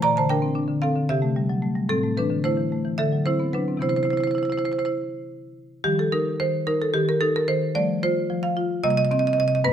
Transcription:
0.02 1.06 A#2 medium
0.02 0.16 D5 medium
0.02 0.16 A#5 loud
0.16 0.38 D3 medium
0.16 0.30 C5 medium
0.16 0.30 A5 medium
0.29 0.51 D4 medium
0.29 0.79 A#4 medium
0.29 0.81 G5 medium
0.42 0.56 C4 soft
0.55 0.77 D4 medium
0.68 0.90 D3 soft
0.82 1.04 C4 medium
0.82 1.08 A4 medium
0.82 1.08 F5 medium
0.96 1.09 D3 soft
1.09 1.87 C3 medium
1.09 1.35 G4 medium
1.09 1.35 E5 medium
1.22 1.44 A3 medium
1.36 1.57 G3 medium
1.49 1.63 F#3 medium
1.62 1.84 A3 soft
1.75 1.89 G3 medium
1.89 2.94 A2 medium
1.89 2.14 C4 medium
1.89 2.15 A4 medium
2.03 2.24 A3 soft
2.17 2.38 E3 medium
2.17 2.43 D4 medium
2.17 2.43 B4 medium
2.30 2.43 D3 soft
2.44 2.66 A3 soft
2.44 2.95 E4 medium
2.44 2.96 C5 medium
2.57 2.79 E3 soft
2.72 2.93 A3 soft
2.85 2.98 E3 soft
2.98 3.80 D3 medium
2.98 3.24 A4 medium
2.98 3.24 E5 medium
3.12 3.34 F#3 soft
3.25 3.48 C4 soft
3.25 3.52 E4 medium
3.25 3.52 C5 medium
3.40 3.53 B3 soft
3.53 3.76 F#3 soft
3.53 3.81 D4 medium
3.53 3.81 B4 medium
3.68 3.82 C4 soft
3.77 5.78 C3 medium
3.77 5.79 E3 soft
3.77 5.80 B3 soft
3.82 3.89 E4 medium
3.82 3.89 C5 medium
3.89 3.97 E4 soft
3.89 3.96 C5 medium
3.96 4.05 E4 medium
3.96 4.03 C5 medium
4.03 4.13 E4 soft
4.03 4.10 C5 medium
4.10 4.20 E4 soft
4.10 4.17 C5 medium
4.17 4.27 E4 soft
4.17 4.24 C5 medium
4.24 4.35 E4 medium
4.24 4.31 C5 medium
4.31 4.43 E4 soft
4.31 4.38 C5 medium
4.38 4.45 C5 medium
4.43 4.50 E4 soft
4.43 4.52 C5 medium
4.50 4.57 E4 soft
4.50 4.59 C5 medium
4.57 4.65 E4 medium
4.57 4.65 C5 medium
4.65 4.72 E4 soft
4.65 4.73 C5 medium
4.72 4.79 E4 soft
4.72 4.79 C5 medium
4.79 4.86 E4 soft
4.79 4.85 C5 medium
4.85 4.95 E4 soft
4.85 4.95 C5 medium
5.84 6.38 D#3 medium
5.84 7.71 F3 soft
5.84 7.71 G3 soft
5.84 5.98 G4 medium
5.99 6.13 A4 medium
6.12 6.66 D#4 medium
6.12 6.39 A#4 medium
6.40 6.93 D#3 medium
6.40 6.66 C5 medium
6.67 7.20 D#4 medium
6.67 6.81 A#4 medium
6.82 6.95 A4 medium
6.94 7.47 D#3 medium
6.94 7.07 G4 medium
7.09 7.21 A#4 medium
7.21 7.74 D#4 medium
7.21 7.34 A4 medium
7.36 7.49 A#4 medium
7.48 7.75 D#3 medium
7.48 7.74 C5 medium
7.75 8.29 F3 medium
7.75 8.79 G3 soft
7.75 8.80 A3 soft
7.75 8.02 D5 loud
8.03 8.55 F4 medium
8.03 8.42 C5 medium
8.30 8.82 F3 medium
8.43 8.82 F5 medium
8.57 8.83 F4 medium
8.83 9.37 C3 medium
8.83 9.60 G3 medium
8.83 9.60 A#3 medium
8.83 8.90 D#5 loud
8.90 8.97 D#5 medium
8.97 9.05 D#5 loud
9.05 9.11 D#5 medium
9.11 9.62 C4 medium
9.11 9.19 D#5 medium
9.19 9.27 D#5 medium
9.27 9.33 D#5 medium
9.33 9.40 D#5 medium
9.38 9.64 C3 medium
9.38 9.48 D#5 medium
9.48 9.55 D#5 medium
9.55 9.61 D#5 medium
9.64 9.73 G2 medium
9.64 9.73 A3 medium
9.64 9.73 B3 medium
9.64 9.73 B4 loud

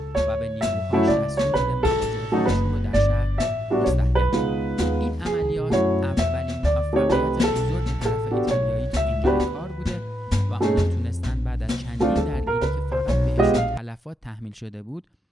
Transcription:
0.00 0.15 C#2 medium
0.00 0.18 A4 medium
0.15 0.61 D2 medium
0.15 0.59 C#5 medium
0.15 brush sweep soft
0.15 snare soft
0.61 1.08 F#2 medium
0.61 1.09 E5 medium
0.61 snare medium
0.61 hi-hat pedal medium
0.92 1.07 F#3 medium
0.92 1.07 A3 medium
0.92 1.08 C#4 medium
0.92 1.08 E4 medium
1.07 1.54 C#2 medium
1.07 1.39 D5 medium
1.07 snare soft
1.37 1.53 C#5 medium
1.37 snare medium
1.54 2.00 B1 medium
1.54 1.82 B4 medium
1.54 brush sweep soft
1.54 snare soft
1.83 2.48 A4 loud
1.83 kick medium
1.83 ride medium
2.01 2.46 A1 medium
2.01 hi-hat pedal medium
2.32 2.46 F#3 medium
2.32 2.46 A3 medium
2.32 2.46 C#4 medium
2.32 2.47 D#4 medium
2.45 2.92 F#1 medium
2.45 2.89 B4 medium
2.45 snare soft
2.93 3.39 G1 medium
2.93 3.41 D5 medium
2.93 brush sweep soft
2.93 snare soft
3.38 3.85 A1 medium
3.38 3.82 E5 medium
3.38 snare medium
3.38 hi-hat pedal medium
3.70 3.84 G3 medium
3.70 3.85 B3 medium
3.70 3.85 D4 medium
3.70 3.85 F#4 medium
3.84 4.31 B1 medium
3.84 3.91 C#5 medium
3.84 snare soft
4.15 5.04 B4 medium
4.32 4.77 C#2 medium
4.32 4.77 G#3 medium
4.32 4.77 B3 soft
4.32 4.77 D#4 medium
4.32 4.77 F4 medium
4.32 brush sweep medium
4.32 snare soft
4.78 5.24 D#2 medium
4.78 5.05 G#3 medium
4.78 5.06 B3 medium
4.78 5.06 D#4 soft
4.78 5.06 F4 medium
4.78 snare medium
4.78 hi-hat pedal medium
5.25 5.41 F2 medium
5.25 5.72 G#4 medium
5.25 snare soft
5.41 5.56 C#2 medium
5.56 5.70 B1 medium
5.70 6.16 F#2 medium
5.70 5.97 A3 medium
5.70 5.98 C#4 medium
5.70 5.98 E4 medium
5.70 5.98 F#4 medium
5.70 6.19 C#5 medium
5.70 brush sweep soft
5.70 snare soft
6.17 6.62 E2 medium
6.17 6.61 E5 medium
6.17 snare medium
6.17 hi-hat pedal medium
6.48 snare soft
6.63 7.08 D2 medium
6.63 6.92 D5 medium
6.63 snare soft
6.93 7.07 A3 medium
6.93 7.07 C4 medium
6.93 7.08 D#4 medium
6.93 7.09 G4 medium
6.93 7.09 C#5 loud
7.09 7.54 C2 medium
7.09 7.36 A3 medium
7.09 7.36 C4 medium
7.09 7.37 D#4 medium
7.09 7.37 G4 medium
7.09 7.41 B4 medium
7.09 brush sweep medium
7.09 snare soft
7.39 snare medium
7.39 ride medium
7.43 8.04 A4 medium
7.55 8.00 B1 medium
7.55 hi-hat pedal medium
7.86 snare soft
8.01 8.46 A1 medium
8.01 snare medium
8.01 hi-hat pedal soft
8.05 8.46 A4 medium
8.31 8.46 B3 medium
8.31 8.46 D4 medium
8.31 8.46 F#4 medium
8.31 8.46 G4 medium
8.47 8.92 B1 medium
8.47 8.92 C#5 medium
8.47 brush sweep soft
8.47 snare soft
8.93 9.38 C#2 medium
8.93 9.26 E5 medium
8.93 snare medium
8.93 hi-hat pedal medium
9.24 9.38 B3 medium
9.24 9.38 D4 medium
9.24 9.38 F#4 medium
9.24 9.38 G4 medium
9.24 10.75 B4 medium
9.24 kick soft
9.40 9.84 D2 medium
9.40 snare soft
9.85 10.30 A2 medium
9.85 brush sweep medium
9.85 snare soft
10.31 10.76 G2 medium
10.31 snare medium
10.31 hi-hat pedal medium
10.60 10.75 A3 medium
10.60 10.76 C#4 medium
10.60 10.76 D#4 medium
10.60 10.76 G#4 medium
10.60 snare soft
10.77 11.22 F2 medium
10.77 snare soft
11.23 11.68 A#1 medium
11.23 brush sweep soft
11.23 snare soft
11.68 12.15 C2 medium
11.68 snare medium
11.68 hi-hat pedal medium
11.99 12.14 A3 medium
11.99 12.15 C4 medium
11.99 12.15 D4 medium
11.99 12.15 F4 medium
11.99 snare soft
12.15 12.31 D2 medium
12.15 12.46 A4 medium
12.15 snare soft
12.31 12.46 A#1 medium
12.46 12.61 A1 medium
12.46 12.62 A#4 medium
12.61 13.06 C#2 medium
12.61 12.91 B4 medium
12.61 brush sweep soft
12.61 snare soft
12.92 13.07 C5 medium
13.08 13.53 B1 medium
13.08 13.38 C#5 medium
13.08 snare soft
13.37 13.52 G#3 medium
13.37 13.53 B3 medium
13.37 13.53 F4 medium
13.37 13.53 G4 medium
13.37 13.54 D#5 medium
13.54 13.77 A#1 medium
13.54 13.77 F5 medium
13.54 snare medium
13.54 hi-hat pedal soft

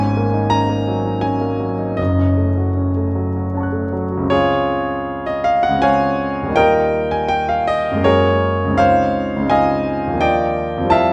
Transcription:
0.00 1.95 G#1 medium
0.00 1.95 G#2 medium
0.00 0.27 C#4 medium
0.00 0.51 G#5 loud
0.17 0.45 A#3 medium
0.34 0.62 D#4 soft
0.50 0.80 C#4 medium
0.50 1.22 A#5 loud
0.69 0.98 A#3 medium
0.88 1.16 F#3 medium
1.06 1.35 D#4 soft
1.21 1.53 C#4 medium
1.21 1.98 G#5 loud
1.41 1.72 A#3 medium
1.60 1.91 F#3 soft
1.79 1.99 D#4 medium
1.97 4.27 F#1 medium
1.97 4.27 F#2 medium
1.97 3.91 D#5 medium
2.18 2.49 C#4 soft
2.37 2.69 A3 soft
2.57 2.88 F#4 soft
2.77 3.08 C#4 soft
2.97 3.27 A3 soft
3.15 3.46 F#3 soft
3.36 3.66 F#4 soft
3.54 3.85 C#4 soft
3.54 4.28 F#5 soft
3.54 4.29 A5 soft
3.60 4.31 C#6 soft
3.60 4.32 F#6 soft
3.73 4.04 A3 soft
3.93 4.24 F#3 soft
4.12 4.31 F#4 soft
4.17 5.67 C#2 medium
4.17 5.70 G#3 soft
4.22 5.73 C4 soft
4.30 5.22 F4 medium
4.30 5.22 G#4 medium
4.30 5.25 C#5 loud
5.26 5.45 D#5 medium
5.44 5.63 F5 loud
5.63 5.82 F#5 loud
5.69 6.47 C#2 medium
5.69 6.48 G#3 soft
5.75 6.50 C4 soft
5.75 6.51 F4 soft
5.82 6.52 C#5 medium
5.82 6.52 F5 medium
5.82 6.56 G#5 loud
6.43 7.95 D#2 medium
6.43 7.96 G3 soft
6.48 7.96 A#3 soft
6.48 7.99 D#4 soft
6.54 8.01 F4 soft
6.54 7.08 A#4 medium
6.54 7.08 D#5 medium
6.54 7.11 G5 loud
7.11 7.30 G#5 medium
7.29 7.48 G5 loud
7.49 7.68 F5 loud
7.67 8.05 D#5 loud
7.91 8.70 F#2 medium
7.91 8.66 G#3 soft
7.97 8.73 A#3 medium
7.97 8.74 C#4 soft
8.03 8.76 F#4 soft
8.03 8.75 G#4 medium
8.03 8.75 A#4 medium
8.03 8.77 C#5 loud
8.65 9.35 C#2 medium
8.65 9.39 G#3 soft
8.71 9.41 C4 soft
8.71 9.44 D#4 soft
8.77 9.47 F4 medium
8.77 9.47 C5 medium
8.77 9.46 C#5 medium
8.77 9.49 F5 loud
9.36 10.12 C#2 medium
9.36 10.14 G#3 medium
9.43 10.15 C4 medium
9.43 10.17 D#4 soft
9.49 10.18 F4 soft
9.49 10.17 D#5 medium
9.49 10.17 F5 medium
9.49 10.21 G#5 loud
10.07 10.82 D#2 medium
10.07 10.79 F3 soft
10.13 10.85 A#3 soft
10.13 10.87 D4 soft
10.19 10.88 F4 medium
10.19 10.88 D5 medium
10.19 10.88 D#5 medium
10.19 10.91 G5 loud
10.78 11.12 F2 medium
10.78 11.12 F3 medium
10.84 11.12 G3 medium
10.84 11.12 C4 medium
10.89 11.12 E4 medium
10.89 11.12 E5 medium
10.89 11.12 F5 medium
10.89 11.12 A5 loud

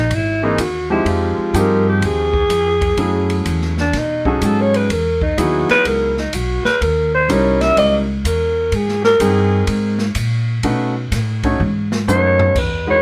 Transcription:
0.00 0.16 D#4 medium
0.10 0.57 G#1 medium
0.10 kick soft
0.10 ride medium
0.14 0.46 E4 medium
0.43 0.57 E3 medium
0.43 0.58 A#3 medium
0.43 0.58 C4 medium
0.43 0.58 D#4 medium
0.43 0.62 D#4 medium
0.43 0.58 G#4 medium
0.58 1.05 D#2 medium
0.58 0.91 F#4 medium
0.58 kick soft
0.58 hi-hat pedal medium
0.58 ride medium
0.90 1.51 F3 medium
0.90 1.51 G#3 medium
0.90 1.51 C4 medium
0.90 1.52 D#4 medium
0.90 1.10 E4 medium
0.90 1.52 G4 medium
1.05 1.35 F2 medium
1.05 1.59 F4 medium
1.05 kick soft
1.05 ride medium
1.39 muted upright bass stroke soft
1.54 2.01 G2 loud
1.54 2.28 F3 medium
1.54 2.28 C4 medium
1.54 2.28 D#4 medium
1.54 2.28 G4 medium
1.54 2.28 G#4 medium
1.54 kick soft
1.54 hi-hat pedal medium
1.54 ride medium
1.58 1.88 A#4 loud
1.89 2.08 G4 medium
2.01 2.48 D#2 medium
2.01 kick soft
2.01 ride medium
2.06 3.48 G#4 loud
2.33 kick medium
2.49 2.96 F2 medium
2.49 kick soft
2.49 hi-hat pedal medium
2.49 ride medium
2.81 kick medium
2.81 ride medium
2.97 3.44 F#2 medium
2.97 3.71 F#3 medium
2.97 3.71 A3 medium
2.97 3.71 C#4 medium
2.97 3.72 E4 medium
2.97 3.72 G#4 medium
2.97 ride medium
3.30 ride medium
3.46 3.92 E2 loud
3.46 kick soft
3.46 hi-hat pedal soft
3.46 ride medium
3.62 snare soft
3.78 4.00 D4 medium
3.78 snare soft
3.93 4.40 B2 medium
3.93 kick soft
3.93 snare soft
3.93 ride medium
3.98 4.27 D#4 medium
4.25 4.86 F#3 medium
4.25 4.87 C#4 medium
4.25 4.87 D#4 medium
4.25 4.47 F#4 medium
4.25 4.87 G#4 medium
4.25 4.87 A4 medium
4.25 kick medium
4.41 4.88 G#2 medium
4.41 4.62 A4 medium
4.41 hi-hat pedal medium
4.41 ride medium
4.61 4.78 C#5 loud
4.74 4.93 B4 medium
4.74 ride medium
4.90 5.36 E2 medium
4.90 5.24 A#4 medium
4.90 kick soft
4.90 ride medium
5.21 5.41 D#4 medium
5.21 kick medium
5.37 5.67 D#2 medium
5.37 6.11 F#3 medium
5.37 6.11 B3 medium
5.37 6.11 D#4 medium
5.37 6.11 E4 medium
5.37 5.70 F#4 medium
5.37 6.11 G#4 medium
5.37 kick soft
5.37 hi-hat pedal soft
5.37 ride medium
5.69 5.89 B4 loud
5.69 muted upright bass stroke soft
5.69 snare soft
5.69 ride soft
5.85 6.32 C#2 medium
5.85 6.18 A#4 medium
5.85 kick soft
5.85 ride medium
6.17 6.36 D#4 medium
6.17 snare soft
6.33 6.63 B1 medium
6.33 6.65 F#4 medium
6.33 kick soft
6.33 hi-hat pedal medium
6.33 ride medium
6.64 6.84 B4 loud
6.64 muted upright bass stroke soft
6.64 snare medium
6.81 7.28 D#2 medium
6.81 7.13 A#4 medium
6.81 kick soft
6.81 ride medium
7.14 7.33 C5 loud
7.29 7.75 C2 loud
7.29 8.02 G3 medium
7.29 8.02 C#4 medium
7.29 8.03 D#4 medium
7.29 8.03 E4 medium
7.29 8.03 A#4 medium
7.29 7.63 C#5 medium
7.29 kick soft
7.29 hi-hat pedal soft
7.29 ride medium
7.61 7.77 E5 loud
7.61 snare soft
7.61 ride medium
7.77 8.23 C#2 medium
7.77 7.97 D#5 loud
7.77 kick soft
7.77 ride medium
8.24 8.71 E2 medium
8.24 8.77 A#4 medium
8.24 kick soft
8.24 hi-hat pedal medium
8.24 ride medium
8.72 9.19 G#2 medium
8.72 9.04 G#4 medium
8.72 kick soft
8.72 ride medium
8.89 snare soft
9.04 9.23 A#4 loud
9.04 snare soft
9.20 9.67 G2 medium
9.20 9.94 C4 medium
9.20 9.94 D#4 medium
9.20 9.94 G#4 medium
9.20 9.69 G#4 loud
9.20 9.94 A#4 medium
9.20 9.94 G5 medium
9.20 kick soft
9.20 hi-hat pedal medium
9.20 ride medium
9.67 10.14 G#2 medium
9.67 kick soft
9.67 ride medium
9.99 snare medium
10.15 10.62 A#2 medium
10.15 kick soft
10.15 hi-hat pedal medium
10.15 ride medium
10.63 11.10 B2 medium
10.63 10.93 A3 medium
10.63 10.93 C#4 medium
10.63 10.93 D#4 medium
10.63 10.93 F#4 medium
10.63 10.93 B4 medium
10.63 kick soft
10.63 ride medium
11.12 11.58 A2 loud
11.12 kick soft
11.12 snare soft
11.12 hi-hat pedal medium
11.12 ride medium
11.43 11.59 A3 medium
11.43 11.59 C#4 medium
11.43 11.59 D#4 medium
11.43 11.59 F#4 medium
11.43 11.59 C#5 medium
11.43 kick medium
11.43 ride soft
11.60 12.07 G#2 medium
11.60 high tom medium
11.92 snare medium
12.07 12.54 F#2 medium
12.07 12.56 A3 medium
12.07 12.56 C#4 medium
12.07 12.56 D#4 medium
12.07 12.56 F#4 medium
12.07 12.57 B4 medium
12.07 12.60 C#5 loud
12.07 floor tom medium
12.07 hi-hat pedal medium
12.39 floor tom loud
12.56 13.01 E2 medium
12.56 12.89 B4 medium
12.56 kick medium
12.56 crash medium
12.87 13.01 G#3 medium
12.87 13.01 D#4 medium
12.87 13.01 E4 medium
12.87 13.01 F#4 medium
12.87 13.01 B4 medium
12.87 13.01 C#5 loud

